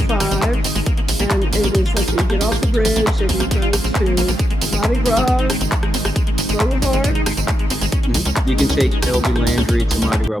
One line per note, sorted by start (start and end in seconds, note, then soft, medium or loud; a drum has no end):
0.00 0.14 C3 medium
0.00 0.14 D#3 loud
0.00 0.14 G#3 medium
0.00 0.14 D#4 medium
0.00 downlifter medium
0.09 0.16 D#4 loud
0.09 closed hi-hat soft
0.20 0.27 G#1 medium
0.20 0.28 C3 medium
0.20 0.28 D#3 medium
0.20 0.27 G#3 medium
0.20 0.28 G#3 medium
0.20 0.28 D#4 medium
0.20 cross-stick medium
0.20 open hi-hat loud
0.20 tambourine medium
0.31 0.38 G#1 medium
0.31 0.47 C3 medium
0.31 0.47 D#3 medium
0.31 0.47 G#3 medium
0.31 0.34 C4 medium
0.31 0.47 D#4 loud
0.31 closed hi-hat soft
0.31 tambourine soft
0.42 0.47 G#3 medium
0.42 kick loud
0.42 clap loud
0.42 closed hi-hat loud
0.42 tambourine soft
0.53 0.69 C3 medium
0.53 0.69 D#3 medium
0.53 0.69 G#3 medium
0.53 0.60 G#3 medium
0.53 0.69 D#4 medium
0.53 closed hi-hat soft
0.64 0.71 G#1 loud
0.64 0.67 C4 medium
0.64 open hi-hat loud
0.64 tambourine medium
0.75 0.82 G#1 medium
0.75 0.83 C3 medium
0.75 0.83 D#3 medium
0.75 0.80 G#3 loud
0.75 0.83 G#3 medium
0.75 0.83 D#4 medium
0.75 tambourine soft
0.86 0.93 A#3 medium
0.86 kick loud
0.86 closed hi-hat medium
0.86 tambourine soft
0.97 1.13 C#3 loud
0.97 1.13 G#3 loud
0.97 1.00 A#3 loud
0.97 1.13 A#3 medium
0.97 1.13 F4 loud
0.97 closed hi-hat soft
1.08 1.15 A#1 loud
1.08 1.11 F3 loud
1.08 open hi-hat loud
1.08 tambourine medium
1.19 1.26 A#1 medium
1.19 1.27 C#3 medium
1.19 1.27 G#3 loud
1.19 1.27 A#3 medium
1.19 1.24 A#3 medium
1.19 1.27 F4 loud
1.19 closed hi-hat soft
1.19 tambourine soft
1.30 1.46 C#3 medium
1.30 1.46 G#3 medium
1.30 1.35 A#3 medium
1.30 1.46 A#3 medium
1.30 1.46 F4 medium
1.30 kick loud
1.30 clap loud
1.30 closed hi-hat medium
1.30 tambourine soft
1.42 1.48 D#4 medium
1.42 closed hi-hat soft
1.52 1.59 A#1 medium
1.52 1.68 C#3 loud
1.52 1.68 G#3 medium
1.52 1.68 A#3 medium
1.52 1.55 A#3 medium
1.52 1.68 F4 medium
1.52 open hi-hat loud
1.52 tambourine medium
1.64 1.70 A#1 medium
1.64 1.68 A#3 loud
1.64 closed hi-hat soft
1.64 tambourine soft
1.75 1.81 A#2 medium
1.75 1.90 C#3 medium
1.75 1.90 G#3 loud
1.75 1.90 A#3 medium
1.75 1.90 F4 medium
1.75 kick loud
1.75 closed hi-hat medium
1.75 tambourine soft
1.86 1.92 F4 loud
1.86 closed hi-hat soft
1.97 2.03 A#1 medium
1.97 2.04 C#3 medium
1.97 2.04 G#3 medium
1.97 2.04 A#3 medium
1.97 2.03 A#3 medium
1.97 2.04 F4 medium
1.97 cross-stick medium
1.97 open hi-hat loud
1.97 tambourine medium
2.08 2.14 A#1 medium
2.08 2.23 C#3 medium
2.08 2.23 G#3 medium
2.08 2.23 A#3 loud
2.08 2.10 D#4 medium
2.08 2.23 F4 medium
2.08 closed hi-hat soft
2.08 tambourine soft
2.19 2.23 A#3 medium
2.19 kick loud
2.19 clap loud
2.19 closed hi-hat medium
2.19 tambourine soft
2.30 2.45 C#3 medium
2.30 2.45 G#3 medium
2.30 2.45 A#3 medium
2.30 2.36 A#3 medium
2.30 2.45 F4 medium
2.30 cross-stick medium
2.30 closed hi-hat soft
2.41 2.48 A#1 loud
2.41 2.43 C#4 medium
2.41 open hi-hat loud
2.41 tambourine medium
2.52 2.58 A#1 medium
2.52 2.60 C#3 medium
2.52 2.60 G#3 medium
2.52 2.60 A#3 medium
2.52 2.56 A#3 loud
2.52 2.60 F4 medium
2.52 cross-stick medium
2.52 tambourine soft
2.63 2.70 A#3 medium
2.63 kick loud
2.63 closed hi-hat medium
2.63 tambourine soft
2.74 2.89 C#3 loud
2.74 2.89 G#3 loud
2.74 2.77 A#3 loud
2.74 2.89 C4 medium
2.74 2.89 F4 medium
2.74 closed hi-hat soft
2.85 2.92 A#1 medium
2.85 2.88 F3 loud
2.85 open hi-hat loud
2.85 tambourine medium
2.96 3.03 A#1 medium
2.96 3.04 C#3 medium
2.96 3.04 G#3 medium
2.96 3.00 A#3 medium
2.96 3.04 C4 medium
2.96 3.04 F4 medium
2.96 closed hi-hat soft
2.96 tambourine soft
3.07 3.22 C#3 medium
3.07 3.22 G#3 medium
3.07 3.11 A#3 medium
3.07 3.22 C4 medium
3.07 3.22 F4 medium
3.07 kick loud
3.07 clap loud
3.07 closed hi-hat medium
3.07 tambourine soft
3.18 3.25 D#4 medium
3.18 closed hi-hat soft
3.29 3.36 A#1 loud
3.29 3.44 C#3 loud
3.29 3.44 G#3 medium
3.29 3.32 A#3 medium
3.29 3.44 C4 loud
3.29 3.44 F4 loud
3.29 kick medium
3.29 open hi-hat loud
3.29 tambourine medium
3.40 3.47 A#1 medium
3.40 3.45 A#3 loud
3.40 cross-stick medium
3.40 closed hi-hat soft
3.40 tambourine soft
3.51 3.58 A#2 medium
3.51 3.67 C#3 loud
3.51 3.67 G#3 medium
3.51 3.67 C4 medium
3.51 3.66 F4 medium
3.51 kick loud
3.51 closed hi-hat medium
3.51 tambourine soft
3.62 3.69 F4 loud
3.62 closed hi-hat soft
3.73 3.80 A#1 medium
3.73 3.81 C#3 medium
3.73 3.81 G#3 medium
3.73 3.76 A#3 medium
3.73 3.81 C4 medium
3.73 3.81 F4 medium
3.73 cross-stick medium
3.73 open hi-hat loud
3.73 tambourine medium
3.84 3.91 A#1 medium
3.84 4.00 C#3 medium
3.84 4.00 G#3 medium
3.84 3.87 C4 medium
3.84 4.00 C4 medium
3.84 4.00 F4 medium
3.84 closed hi-hat soft
3.84 tambourine soft
3.95 4.02 A#3 loud
3.95 kick loud
3.95 clap loud
3.95 closed hi-hat medium
3.95 tambourine soft
4.06 4.22 C#3 medium
4.06 4.22 G#3 medium
4.06 4.13 A#3 medium
4.06 4.22 C4 medium
4.06 4.22 F4 medium
4.06 closed hi-hat soft
4.17 4.24 A#1 loud
4.17 4.22 A#3 loud
4.17 open hi-hat loud
4.17 tambourine medium
4.28 4.35 A#1 medium
4.28 4.36 C#3 medium
4.28 4.36 G#3 medium
4.28 4.31 A#3 loud
4.28 4.36 C4 medium
4.28 4.36 F4 medium
4.28 tambourine soft
4.39 4.46 G#3 medium
4.39 kick loud
4.39 closed hi-hat medium
4.39 tambourine soft
4.50 4.66 C3 loud
4.50 4.66 D#3 medium
4.50 4.53 G#3 loud
4.50 4.66 G#3 medium
4.50 4.66 D#4 loud
4.50 closed hi-hat soft
4.61 4.68 G#1 loud
4.61 4.64 D#3 loud
4.61 open hi-hat loud
4.61 tambourine medium
4.72 4.79 G#1 medium
4.72 4.80 C3 medium
4.72 4.80 D#3 medium
4.72 4.80 G#3 medium
4.72 4.77 G#3 medium
4.72 4.80 D#4 loud
4.72 closed hi-hat soft
4.72 tambourine soft
4.83 4.99 C3 medium
4.83 4.99 D#3 medium
4.83 4.99 G#3 medium
4.83 4.88 G#3 medium
4.83 4.99 D#4 medium
4.83 kick loud
4.83 clap loud
4.83 closed hi-hat medium
4.83 tambourine soft
4.95 5.01 C4 medium
4.95 closed hi-hat soft
5.05 5.12 G#1 loud
5.05 5.21 C3 loud
5.05 5.21 D#3 medium
5.05 5.21 G#3 loud
5.05 5.08 G#3 medium
5.05 5.21 D#4 medium
5.05 open hi-hat medium
5.05 tambourine medium
5.17 5.23 G#1 medium
5.17 5.21 G#3 loud
5.17 closed hi-hat soft
5.17 tambourine soft
5.27 5.34 G#2 medium
5.27 5.43 C3 medium
5.27 5.43 D#3 loud
5.27 5.43 G#3 loud
5.27 5.43 D#4 medium
5.27 kick loud
5.27 closed hi-hat medium
5.27 tambourine soft
5.39 5.45 D#4 loud
5.39 closed hi-hat soft
5.49 5.56 G#1 loud
5.49 5.57 C3 medium
5.49 5.57 D#3 medium
5.49 5.57 G#3 medium
5.49 5.56 G#3 medium
5.49 5.57 D#4 medium
5.49 cross-stick medium
5.49 open hi-hat loud
5.49 tambourine medium
5.61 5.67 G#1 medium
5.61 5.76 C3 medium
5.61 5.76 D#3 medium
5.61 5.76 G#3 medium
5.61 5.63 C4 medium
5.61 5.76 D#4 medium
5.61 closed hi-hat soft
5.61 tambourine soft
5.72 5.76 G#3 medium
5.72 kick loud
5.72 clap loud
5.72 closed hi-hat medium
5.72 tambourine soft
5.83 5.98 C3 medium
5.83 5.98 D#3 medium
5.83 5.98 G#3 medium
5.83 5.89 G#3 medium
5.83 5.98 D#4 medium
5.83 cross-stick medium
5.83 closed hi-hat soft
5.94 6.00 G#1 loud
5.94 5.96 C4 medium
5.94 open hi-hat medium
5.94 tambourine medium
6.05 6.11 G#1 medium
6.05 6.12 C3 medium
6.05 6.12 D#3 medium
6.05 6.12 G#3 medium
6.05 6.09 G#3 loud
6.05 6.12 D#4 medium
6.05 cross-stick medium
6.05 tambourine soft
6.16 6.23 G#3 medium
6.16 kick loud
6.16 closed hi-hat medium
6.16 tambourine soft
6.27 6.42 C3 medium
6.27 6.42 D#3 loud
6.27 6.42 G#3 loud
6.27 6.30 G#3 loud
6.27 6.42 D#4 medium
6.27 closed hi-hat soft
6.38 6.45 G#1 medium
6.38 6.41 D#3 loud
6.38 open hi-hat loud
6.38 tambourine medium
6.49 6.56 G#1 medium
6.49 6.57 C3 medium
6.49 6.57 D#3 medium
6.49 6.57 G#3 medium
6.49 6.53 G#3 medium
6.49 6.57 D#4 loud
6.49 closed hi-hat soft
6.49 tambourine soft
6.60 6.75 C3 medium
6.60 6.75 D#3 medium
6.60 6.75 G#3 medium
6.60 6.64 G#3 medium
6.60 6.75 D#4 medium
6.60 kick loud
6.60 clap loud
6.60 closed hi-hat medium
6.60 tambourine soft
6.71 6.78 C4 medium
6.71 closed hi-hat soft
6.82 6.89 G#1 loud
6.82 6.98 C3 loud
6.82 6.97 D#3 loud
6.82 6.97 G#3 loud
6.82 6.85 G#3 medium
6.82 6.98 D#4 loud
6.82 kick medium
6.82 open hi-hat medium
6.82 tambourine medium
6.93 7.00 G#1 medium
6.93 6.98 G#3 loud
6.93 closed hi-hat soft
6.93 tambourine soft
7.04 7.11 G#2 medium
7.04 7.20 C3 medium
7.04 7.20 D#3 medium
7.04 7.20 G#3 medium
7.04 7.20 D#4 medium
7.04 kick loud
7.04 closed hi-hat loud
7.04 tambourine soft
7.15 7.22 D#4 loud
7.15 closed hi-hat soft
7.26 7.33 G#1 medium
7.26 7.34 C3 medium
7.26 7.34 D#3 medium
7.26 7.34 G#3 medium
7.26 7.33 G#3 medium
7.26 7.34 D#4 medium
7.26 cross-stick medium
7.26 open hi-hat loud
7.26 tambourine medium
7.37 7.44 G#1 medium
7.37 7.53 C3 medium
7.37 7.53 D#3 medium
7.37 7.53 G#3 medium
7.37 7.40 C4 medium
7.37 7.53 D#4 medium
7.37 closed hi-hat soft
7.37 tambourine soft
7.48 7.53 G#3 medium
7.48 kick loud
7.48 clap loud
7.48 closed hi-hat medium
7.48 tambourine soft
7.59 7.75 C3 medium
7.59 7.75 D#3 medium
7.59 7.66 G#3 medium
7.59 7.75 G#3 medium
7.59 7.75 D#4 medium
7.59 closed hi-hat soft
7.70 7.77 G#1 loud
7.70 7.73 C4 medium
7.70 open hi-hat medium
7.70 tambourine medium
7.81 7.88 G#1 medium
7.81 7.89 C3 medium
7.81 7.89 D#3 medium
7.81 7.89 G#3 medium
7.81 7.86 G#3 loud
7.81 7.89 D#4 medium
7.81 tambourine soft
7.92 7.99 C#4 medium
7.92 kick loud
7.92 closed hi-hat loud
7.92 tambourine soft
8.03 8.19 C#3 medium
8.03 8.19 D#3 medium
8.03 8.19 G#3 loud
8.03 8.06 C#4 loud
8.03 8.19 D#4 medium
8.03 closed hi-hat soft
8.14 8.21 C#2 medium
8.14 8.17 G#3 loud
8.14 open hi-hat loud
8.14 tambourine medium
8.25 8.32 C#2 medium
8.25 8.33 C#3 medium
8.25 8.33 D#3 medium
8.25 8.33 G#3 medium
8.25 8.30 C#4 medium
8.25 8.33 D#4 medium
8.25 closed hi-hat soft
8.25 tambourine soft
8.36 8.52 C#3 medium
8.36 8.52 D#3 medium
8.36 8.52 G#3 medium
8.36 8.41 C#4 medium
8.36 8.52 D#4 medium
8.36 kick loud
8.36 clap loud
8.36 closed hi-hat loud
8.36 tambourine soft
8.47 8.54 G4 medium
8.47 closed hi-hat soft
8.58 8.65 C#2 loud
8.58 8.74 C#3 loud
8.58 8.74 D#3 medium
8.58 8.74 G#3 loud
8.58 8.61 C#4 medium
8.58 8.74 D#4 loud
8.58 open hi-hat medium
8.58 tambourine medium
8.69 8.76 C#2 medium
8.69 8.74 C#4 loud
8.69 closed hi-hat soft
8.69 tambourine soft
8.80 8.87 C#3 medium
8.80 8.96 C#3 medium
8.80 8.96 D#3 loud
8.80 8.96 G#3 medium
8.80 8.96 D#4 loud
8.80 kick loud
8.80 closed hi-hat loud
8.80 tambourine soft
8.91 8.98 G#3 loud
8.91 closed hi-hat soft
9.02 9.09 C#2 loud
9.02 9.10 C#3 medium
9.02 9.10 D#3 medium
9.02 9.10 G#3 medium
9.02 9.09 C#4 medium
9.02 9.10 D#4 medium
9.02 cross-stick medium
9.02 open hi-hat loud
9.02 tambourine medium
9.14 9.20 C#2 medium
9.14 9.29 C#3 medium
9.14 9.29 D#3 medium
9.14 9.29 G#3 medium
9.14 9.29 D#4 medium
9.14 9.16 G4 medium
9.14 closed hi-hat soft
9.14 tambourine soft
9.25 9.29 C#4 medium
9.25 kick loud
9.25 clap loud
9.25 closed hi-hat loud
9.25 tambourine soft
9.36 9.51 C#3 medium
9.36 9.51 D#3 medium
9.36 9.51 G#3 medium
9.36 9.42 C#4 medium
9.36 9.51 D#4 medium
9.36 cross-stick medium
9.36 closed hi-hat soft
9.47 9.53 C#2 loud
9.47 9.49 F4 medium
9.47 open hi-hat medium
9.47 tambourine medium
9.58 9.64 C#2 medium
9.58 9.65 C#3 medium
9.58 9.65 D#3 medium
9.58 9.65 G#3 medium
9.58 9.62 C#4 loud
9.58 9.65 D#4 medium
9.58 cross-stick medium
9.58 tambourine soft
9.69 9.75 C#4 medium
9.69 kick loud
9.69 closed hi-hat loud
9.69 tambourine soft
9.80 9.95 C#3 loud
9.80 9.95 D#3 loud
9.80 9.95 G#3 medium
9.80 9.82 C#4 loud
9.80 9.95 D#4 loud
9.80 closed hi-hat soft
9.91 9.98 C#2 loud
9.91 9.93 G#3 loud
9.91 open hi-hat loud
9.91 tambourine medium
10.02 10.09 C#2 medium
10.02 10.10 C#3 medium
10.02 10.10 D#3 medium
10.02 10.10 G#3 medium
10.02 10.06 C#4 medium
10.02 10.10 D#4 medium
10.02 closed hi-hat soft
10.02 tambourine soft
10.13 10.28 C#3 medium
10.13 10.28 D#3 medium
10.13 10.28 G#3 medium
10.13 10.17 C#4 medium
10.13 10.28 D#4 medium
10.13 kick loud
10.13 clap loud
10.13 closed hi-hat loud
10.13 tambourine soft
10.24 10.28 G4 medium
10.24 closed hi-hat soft